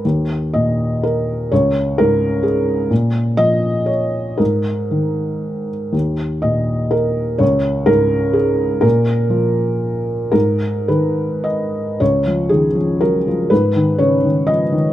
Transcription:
X:1
M:3/4
L:1/8
Q:1/4=122
K:Dbmix
V:1 name="Felt piano"
z2 e2 B2 | d2 B2 A2 | z2 e2 d2 | B4- B z |
z2 e2 B2 | d2 B2 A2 | B6 | B2 c2 e2 |
d2 A2 B2 | c2 d2 e2 |]
V:2 name="Felt piano" clef=bass
E,,2 B,,4 | D,,2 A,,4 | B,,2 F,4 | A,,2 E,4 |
E,,2 B,,4 | D,,2 A,,4 | B,,2 F,4 | A,,2 E,4 |
D,, F, E, F, G, F, | A,, E, D, E, F, E, |]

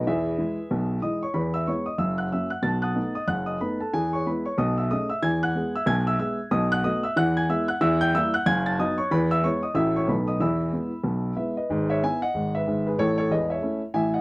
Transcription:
X:1
M:4/4
L:1/8
Q:"Swing" 1/4=186
K:E
V:1 name="Grand piano"
[GBe]6 [dd'] [cc'] | [Bb] [ee'] [cc'] [dd'] [ee'] [ff'] [ee'] [ff'] | [aa'] [fd'f']2 [dd'] [ff'] [dd'] [Bb] [Aa] | [Gg] [cc'] [Bb] [cc'] [dd'] [ee'] [dd'] [ee'] |
[gg'] [ff']2 [ee'] [gg'] [ee'] [ee'] z | [dd'] [ff'] [dd'] [ee'] [ff'] [gg'] [ee'] [ff'] | [ee'] [=g=g'] [ee'] [ff'] [^g^g'] [aa'] [dd'] [cc'] | [Bb] [ee'] [cc'] [dd'] [ee'] [cc'] [Bb] [dd'] |
[ebe']6 [Be] [Bd]- | [Bd] [ce] [eg] [df]2 [Be]2 [GB] | [Ac] [Ac] [Bd] [ce]2 z [eg] [df] |]
V:2 name="Grand piano" clef=bass
[E,,E,]2 [E,G,E]2 [B,,,B,,]2 [E,G,E]2 | [E,,E,]2 [G,B,E]2 [F,,,F,,]2 [F,^A,C]2 | [B,,,B,,]2 [A,B,D]2 [F,,,F,,]2 [A,B,D]2 | [E,,E,]2 [G,B,E]2 [B,,,B,,]2 [A,CG]2 |
[E,,E,]2 [G,B,G]2 [B,,,B,,]2 [G,B,G]2 | [B,,,B,,]2 [A,B,F]2 [E,,E,]2 [G,B,E]2 | [E,,E,]2 [=G,_B,E]2 [F,,,F,,]2 [F,=B,D]2 | [E,,E,]2 [G,B,E]2 [A,,,A,,A,CF]2 [B,,,B,,A,DF]2 |
[E,,E,]2 [G,B,E]2 [B,,,B,,]2 [G,B,E]2 | [G,,,G,,]2 [B,E]2 [G,,,G,,]2 [G,,,G,,]2 | [A,,,A,,]2 [E,,,E,,]2 [A,CE]2 [A,,,A,,]2 |]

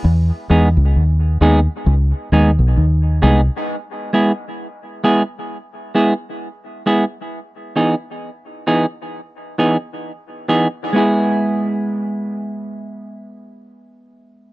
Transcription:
X:1
M:4/4
L:1/16
Q:"Swing 16ths" 1/4=66
K:E
V:1 name="Clean electric guitar"
z2 [G,B,DG]2 z2 [G,B,DG]2 z2 [G,B,DG]2 z2 [G,B,DG]2 | z2 [G,B,EG]2 z2 [G,B,EG]2 z2 [G,B,EG]2 z2 [G,B,EG]2 | z2 [E,B,DG]2 z2 [E,B,DG]2 z2 [E,B,DG]2 z2 [E,B,DG]2 | [G,B,EG]16 |]
V:2 name="Fingered electric bass" clef=bass
E,, z E,, C,, D,,2 D,, z C,, z D,, B,,, D,,2 ^B,,, z | z16 | z16 | z16 |]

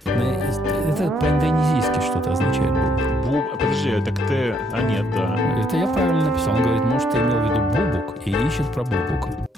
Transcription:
X:1
M:4/4
L:1/16
Q:"Swing" 1/4=102
K:G
V:1 name="Ukulele"
[DGBd]2 [DGd]2 [DGBd]4 [DGBd]4 [DGBd]4 | [EGAc]2 [EGA]2 [EGAc]2 [EGA]2 [EGAc]4 [EGAc]2 [EGA]2 | [CEAc]2 [CEA]2 [CEAc]2 [CEA]2 [CEAc]4 [CEAc]2 [CEA]2 | [DFAc]2 [DFA]2 [DFAc]4 [DFAc]4 [DFAc]4 |]
V:2 name="Trombone"
F,2 G,4 B,8 C2- | C6 z8 z2 | A,2 B,4 C8 D2- | D6 z8 z2 |]
V:3 name="Upright bass" clef=bass
G,,,8 D,,8 | C,,8 G,,8 | A,,,8 E,,8 | D,,8 A,,,4 D,, C,, B,,, A,,, |]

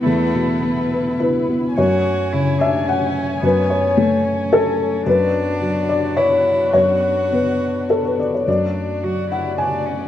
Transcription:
X:1
M:3/4
L:1/16
Q:1/4=108
K:F#m
V:1 name="Felt piano"
z8 B4 | c6 e2 f4 | B2 c4 z2 A4 | B6 d2 c4 |
c4 B4 A B d c | d6 f2 g4 |]
V:2 name="Felt piano" clef=bass
[E,,B,]2 B,,2 B,2 B2 E2 B,2 | F,,4 C,8 | F,,4 A,8 | F,,4 F,8 |
F,,4 B,8 | F,,4 F,8 |]
V:3 name="String section"
[B,EB]12 | [A,cg]12- | [A,cg]12 | [B,DF]12- |
[B,DF]12 | [A,Fd]12 |]
V:4 name="Cello"
A,8 z4 | F4 E2 D2 C4 | B,4 A,2 C6 | D8 E4 |
F8- F2 z2 | D4 F2 E2 D2 C2 |]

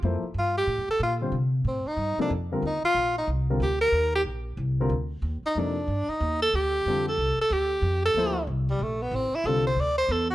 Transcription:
X:1
M:4/4
L:1/8
Q:"Swing" 1/4=185
K:Dphr
V:1 name="Tenor saxophone"
z2 F G2 A F z | z2 C E2 D z2 | E F2 E z2 G B- | B G z6 |
z E D3 E2 A | G3 A2 A G2- | G A3 z G, A, =B, | C =E A c d c A ^F |]
V:2 name="Grand piano"
[F,B,=EAc] z6 [D,G,CFc] | z4 z [C,F,B,EA] z [D,G,CFB] | z4 z [D,G,CFB] z2 | z4 z [D,G,CFB] z2 |
z2 [C,F,B,EA] z4 z | z2 [D,G,CFA] z4 z | z2 [F,B,=EAc] z4 z | z2 [D,G,CFA] z4 z |]
V:3 name="Upright bass" clef=bass
F,, z G,,2 (3A,, F,, D,, B,,2 | C,2 A,, z G,, z F,,2 | E,, z B,,,2 C,,2 D,,2 | E,,2 B,,,2 C,,2 D,,2 |
E,, z F,,2 G,, z E,,2 | D,,2 F,,2 C,, z D,,2 | F,,2 D,,2 C,,2 B,,,2 | A,,, z C,,2 D,,2 =E,,2 |]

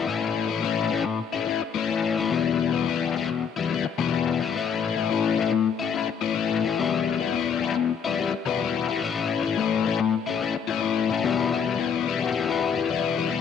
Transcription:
X:1
M:4/4
L:1/16
Q:1/4=107
K:Edor
V:1 name="Overdriven electric guitar"
[A,,E,A,CE]3 [A,CE] [A,,E,A,CE]2 [E,A,CE]3 [A,CE] [E,A,CE]2 [A,,E,A,CE] [A,CE]2 [A,CE] | [E,,B,,E,G,B,E]3 [E,G,B,E] [E,,B,,E,G,B,E]2 [E,G,B,E]3 [E,G,B,E] [E,G,B,E]2 [E,,B,,E,G,B,E] [E,G,B,E]2 [E,G,B,E] | [A,,E,A,CE]3 [A,CE] [A,,E,A,CE]2 [E,A,CE]3 [A,CE] [E,A,CE]2 [A,,E,A,CE] [A,CE]2 [A,CE] | [E,,B,,E,G,B,E]3 [E,G,B,E] [E,,B,,E,G,B,E]2 [E,G,B,E]3 [E,G,B,E] [E,G,B,E]2 [E,,B,,E,G,B,E] [E,G,B,E]2 [E,G,B,E] |
[A,,E,A,CE]3 [A,CE] [A,,E,A,CE]2 [E,A,CE]3 [A,CE] [E,A,CE]2 [A,,E,A,CE] [A,CE]2 [A,CE] | [E,,B,,E,G,B,E]2 [E,G,B,E] [E,G,B,E] [E,,B,,E,G,B,E]2 [E,G,B,E] [E,G,B,E]2 [E,G,B,E]2 [E,G,B,E] [E,,B,,E,G,B,E]2 [E,G,B,E] [E,G,B,E] |]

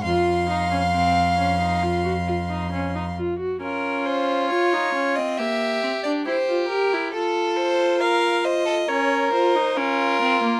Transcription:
X:1
M:4/4
L:1/16
Q:1/4=68
K:Bbm
V:1 name="Violin"
c'12- c'2 z2 | B2 c2 d3 e =e3 =d c2 B2 | =A2 c2 f2 e2 d2 c2 B4 |]
V:2 name="Violin"
f12- f2 z2 | F8 =G4 G4 | =A4 B2 c A B4 F4 |]
V:3 name="Viola"
F2 E D C2 D E F G F E D E F G | D4 F E D C B,2 C =D =E F =G E | F8 D2 F E D2 C B, |]
V:4 name="Cello" clef=bass
F,,12- F,,2 z2 | z16 | z16 |]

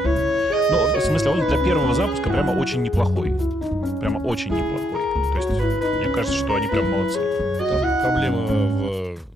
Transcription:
X:1
M:5/4
L:1/16
Q:1/4=135
K:C#dor
V:1 name="Soprano saxophone"
c4 d4 c4 B6 G2 | F4 z16 | G4 A4 c2 B2 B4 c2 A2 | B4 c4 d2 f4 z6 |]
V:2 name="Felt piano"
E4 G4 F2 E2 D2 C2 C4 | E4 G4 F2 E2 D2 C2 C4 | E4 G4 F2 E2 D2 C2 C4 | E4 G4 F2 E2 D2 C2 C4 |]
V:3 name="Upright bass" clef=bass
C,, C,2 z3 C,,2 z G,,,2 z2 C,,2 z C,,2 z2 | F,, F,2 z3 F,,2 z C,,2 z2 F,,2 z D,,2 z2 | C,, C,2 z3 C,,2 z G,,,2 z2 C,,2 z C,,2 z2 | F,, F,2 z3 F,,2 z C,,2 z2 F,,2 z G,,2 z2 |]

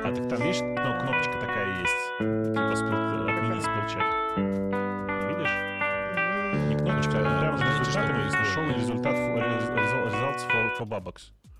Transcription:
X:1
M:6/8
L:1/8
Q:3/8=56
K:Bm
V:1 name="Clean electric guitar"
B,, D F B F B | A,, C E A E A | G,, B, D G D G | D,, A, C F C F |
B,, D F B F B |]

